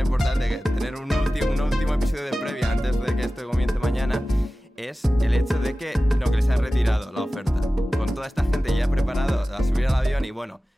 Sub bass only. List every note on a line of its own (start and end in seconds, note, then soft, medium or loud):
0.00 0.50 F1 loud
1.10 1.35 F1 medium
1.41 1.88 D#1 loud
1.87 2.11 F1 medium
2.62 2.99 F1 loud
3.53 3.77 D#1 medium
3.99 4.11 F1 medium
4.29 4.41 G#1 medium
5.04 5.41 A#1 loud
5.95 6.19 G#1 medium
6.26 6.62 A#1 loud
6.72 6.96 A#1 medium
7.47 7.84 D#1 loud
8.38 8.62 F1 medium
8.68 9.05 F#1 loud
9.14 9.26 D#1 medium
9.59 10.20 F1 loud